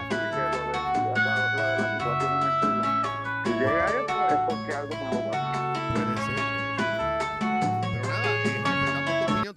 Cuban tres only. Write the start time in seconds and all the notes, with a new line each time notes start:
0.11 E4
0.53 A4
0.74 F#4
1.15 C#5
1.58 E4
2.00 F#4
2.41 E4
2.83 C#4
3.04 C#4
3.46 E4
3.87 A4
4.08 F#4
4.50 C#5
4.91 E4
5.33 F#4
5.75 E4
6.16 C#4
6.37 C#4
6.78 E4
7.20 A4
7.41 F#4
7.83 C#5
8.24 G#4
8.65 C#4
9.07 E4
9.28 C#5